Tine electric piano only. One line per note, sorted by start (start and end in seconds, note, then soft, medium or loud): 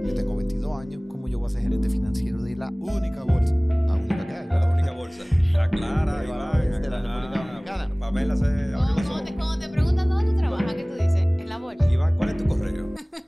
0.00 1.61 G3 medium
0.00 1.63 B3 medium
0.05 1.64 D4 medium
0.05 1.65 E4 medium
0.10 1.67 G4 medium
1.62 3.23 G3 medium
1.62 3.24 B3 medium
1.67 3.26 C4 medium
1.67 3.27 E4 medium
1.72 3.28 A4 medium
3.25 5.67 B3 medium
3.25 5.66 F4 medium
3.30 5.69 D4 medium
3.34 3.39 G#4 medium
3.41 5.74 A4 medium
5.70 6.52 G#3 medium
5.70 6.53 C4 medium
5.70 6.54 D#4 medium
5.70 6.54 F4 medium
5.75 6.55 G4 medium
6.49 8.10 G3 medium
6.49 8.11 B3 soft
6.54 8.13 D4 medium
6.54 8.14 E4 medium
6.59 6.63 F4 medium
6.65 8.18 G4 medium
8.11 9.72 G3 medium
8.11 9.73 B3 medium
8.16 9.75 C4 medium
8.16 9.76 E4 medium
8.21 8.98 A4 medium
8.97 9.19 G4 medium
8.97 9.19 E5 medium
9.20 9.59 B4 medium
9.20 9.58 G5 medium
9.61 9.99 G4 medium
9.61 9.99 E5 medium
9.73 9.83 E3 medium
9.73 12.16 B3 medium
9.78 12.17 D4 medium
9.78 12.18 E4 medium
9.78 12.18 F4 medium
9.83 12.20 A4 medium
12.19 12.97 G#3 medium
12.19 12.97 C4 medium
12.19 12.97 D#4 medium
12.19 12.97 F4 medium
12.24 12.97 G4 medium